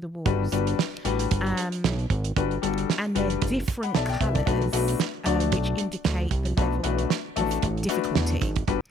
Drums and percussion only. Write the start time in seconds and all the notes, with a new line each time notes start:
0.26 kick, closed hi-hat
0.52 closed hi-hat
0.67 closed hi-hat
0.79 snare
1.05 closed hi-hat
1.19 closed hi-hat
1.31 kick, closed hi-hat
1.46 closed hi-hat
1.57 closed hi-hat
1.72 closed hi-hat
1.84 snare
1.99 closed hi-hat
2.10 kick, closed hi-hat
2.24 closed hi-hat
2.37 kick, closed hi-hat
2.51 closed hi-hat
2.63 closed hi-hat
2.78 closed hi-hat
2.90 snare
3.16 closed hi-hat
3.30 closed hi-hat
3.42 kick, closed hi-hat
3.68 kick, closed hi-hat
3.83 closed hi-hat
3.95 snare
4.09 closed hi-hat
4.21 kick, closed hi-hat
4.35 kick, closed hi-hat
4.47 kick, closed hi-hat
4.61 closed hi-hat
4.73 closed hi-hat
4.88 closed hi-hat
5.00 snare
5.26 closed hi-hat
5.40 closed hi-hat
5.52 kick, closed hi-hat
5.78 closed hi-hat
5.93 closed hi-hat
6.05 snare
6.31 kick, closed hi-hat
6.45 closed hi-hat
6.58 kick, closed hi-hat
6.84 closed hi-hat
6.98 closed hi-hat
7.10 snare
7.36 closed hi-hat
7.51 closed hi-hat
7.62 kick, closed hi-hat
7.77 closed hi-hat
7.89 closed hi-hat
8.04 closed hi-hat
8.15 snare
8.30 closed hi-hat
8.41 kick, closed hi-hat
8.56 kick, closed hi-hat
8.67 kick, closed hi-hat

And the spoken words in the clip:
the walls. Um, and they're different colours, um, which indicate the level of difficulty.